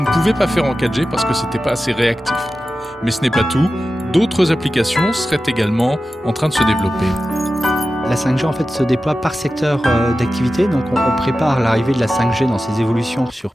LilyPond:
\new Staff \with { instrumentName = "Grand piano" } { \time 3/4 \key e \dorian \tempo 4 = 54 << { <fis'' b'' d''' fis'''>4 <e'' a'' cis''' e'''>4 <fis'' b'' d''' fis'''>4 | <gis'' cis''' e''' gis'''>4. <b'' e''' gis''' b'''>4. | <a'' d''' fis''' a'''>4 <fis'' b'' d''' fis'''>4 r4 | <g'' cis''' e''' g'''>4 <e'' a'' cis''' e'''>4 <cis'' fis'' a'' cis'''>4 | } \\ { \tuplet 3/2 { b,,8 a8 e'8 a'8 d''8 a'8 d''8 a'8 e'8 } | \tuplet 3/2 { e,8 fis8 fis'8 gis'8 b'8 fis'8 b'8 gis'8 fis'8 } | \tuplet 3/2 { d,8 fis8 d'8 fis'8 cis''8 fis'8 cis''8 fis'8 d'8 } | \tuplet 3/2 { e,8 g8 b8 e'8 cis''8 g'8~ g'8 e'8 b8 } | } >> }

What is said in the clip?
ne pouvait pas faire en 4G parce que c'était pas assez réactif. Mais ce n'est pas tout, d'autres applications seraient également en train de se développer la 5G en fait se déploie par secteur euh, d'activité. Donc on, prépare l'arrivée de la 5G dans ses évolutions sur